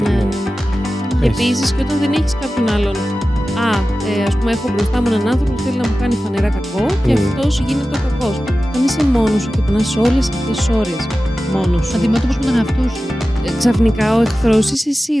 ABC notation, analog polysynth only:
X:1
M:4/4
L:1/8
Q:"Swing 16ths" 1/4=114
K:Ddor
V:1 name="Analog polysynth"
[G,B,DFA]3 [G,B,DFA]4 [G,B,DFA] | [G,B,DFA]3 [G,B,DFA]4 [G,B,DFA] | [G,B,DFA]3 [G,B,DFA]4 z | [F,CDAe]3 [F,CDAe]4 [F,CDEA] |
[F,CDAe]3 [F,CDAe]4 [F,CDEA] | [F,CDAe]3 [F,CDAe]4 [F,CDEA] | [F,CDAe]3 [F,CDAe]4 z |]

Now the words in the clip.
Ναι, ναι. ναι, ναι. ναι. Ναι. Πες. Επίσης και όταν δεν έχεις κάποιον άλλον. Α, ε, ας πούμε, έχω μπροστά μου έναν άνθρωπο που θέλει να μου κάνει φανερά κακό και Μμ. αυτός γίνεται ο κακός. Όταν είσαι μόνος σου και περνάς όλες αυτές τις ώρες μόνος σου. Αντιμέτωπος με τον εαυτό σου. ε, ξαφνικά ο εχθρός είσαι εσύ.